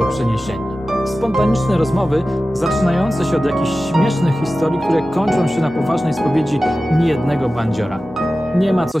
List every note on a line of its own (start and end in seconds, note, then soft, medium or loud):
0.00 0.42 C1 medium
0.00 0.45 C2 medium
0.00 0.87 C5 medium
0.00 0.90 C6 loud
0.46 0.88 G3 medium
0.46 0.88 E4 medium
0.46 0.88 G4 medium
0.88 1.33 G3 medium
0.88 1.33 E4 medium
0.88 1.32 D5 medium
0.88 1.35 D6 loud
0.93 1.33 G4 medium
1.34 1.80 C1 medium
1.34 1.80 C2 medium
1.34 2.64 C5 medium
1.34 2.68 C6 loud
1.82 2.22 G3 medium
1.82 2.22 E4 medium
1.82 2.22 G4 medium
2.25 2.65 G3 medium
2.25 2.65 E4 medium
2.25 2.66 G4 medium
2.66 3.11 C#1 medium
2.66 3.11 C#2 medium
2.66 3.50 D#5 medium
2.66 3.54 D#6 loud
3.12 3.51 F#3 medium
3.12 3.51 C#4 medium
3.12 3.51 E4 medium
3.51 3.94 F#3 medium
3.51 3.94 C#4 medium
3.51 3.94 E4 medium
3.51 3.94 C#5 medium
3.51 3.96 C#6 medium
3.94 4.40 C#1 medium
3.94 4.40 C#2 medium
3.94 4.81 A#4 medium
3.94 4.84 A#5 loud
4.41 4.82 F#3 medium
4.41 4.82 C#4 medium
4.41 4.82 E4 medium
4.82 5.26 G#4 medium
4.82 5.29 G#5 medium
4.87 5.27 F#3 medium
4.87 5.27 C#4 medium
4.87 5.27 E4 medium
5.27 5.72 D#1 medium
5.27 5.74 D#2 medium
5.27 6.14 F#4 medium
5.27 6.18 F#5 loud
5.75 6.15 F#3 medium
5.75 6.15 B3 medium
5.75 6.16 D#4 medium
6.17 6.60 F#3 medium
6.17 6.60 B3 medium
6.17 6.60 G#4 medium
6.17 6.63 G#5 loud
6.21 6.61 D#4 medium
6.62 7.11 D#2 medium
6.62 8.14 F#4 medium
6.62 8.17 F#5 loud
6.66 7.12 D#1 medium
7.13 7.62 F#3 medium
7.13 7.62 B3 medium
7.13 7.62 D#4 medium
7.67 8.15 F#3 medium
7.67 8.15 B3 medium
7.67 8.15 D#4 medium
8.16 8.92 D#5 medium
8.16 8.92 D#6 loud
8.20 8.67 D#1 medium
8.20 8.68 D#2 medium
8.68 8.92 A3 medium
8.68 8.92 B3 medium
8.68 8.92 F#4 medium